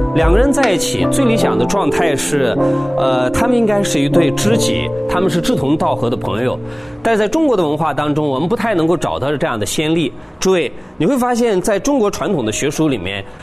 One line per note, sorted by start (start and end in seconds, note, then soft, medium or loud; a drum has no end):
0.00 0.78 C3 medium
0.00 0.79 C4 medium
0.00 0.79 D4 medium
0.00 0.80 E4 medium
0.00 0.81 B4 medium
0.23 kick medium
0.63 finger snap loud
0.99 1.31 C3 medium
0.99 1.31 C4 medium
0.99 1.32 D4 medium
0.99 1.33 E4 medium
1.04 1.33 D5 medium
1.38 2.56 F3 medium
1.38 2.57 C4 medium
1.38 2.57 E4 medium
1.38 2.58 G4 medium
1.43 2.59 A4 medium
2.55 3.81 C#3 medium
2.55 3.82 C#4 medium
2.55 3.83 D#4 medium
2.55 3.83 F4 medium
2.60 3.84 C5 medium
4.11 4.42 C#3 medium
4.11 4.43 C#4 medium
4.11 4.44 D#4 medium
4.11 4.44 F4 medium
4.16 4.45 C5 medium
4.43 8.94 A#2 medium
4.48 8.99 A#3 medium
4.53 9.04 D4 medium
4.58 9.09 A4 medium
4.63 9.14 C5 medium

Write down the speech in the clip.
两个人在一起最理想的状态是，呃，他们应该是一对知己，他们是志同道合的朋友。但是在中国的文化当中，我们不太能够找到这样的先例。诸位，你会发现在中国传统的学书里面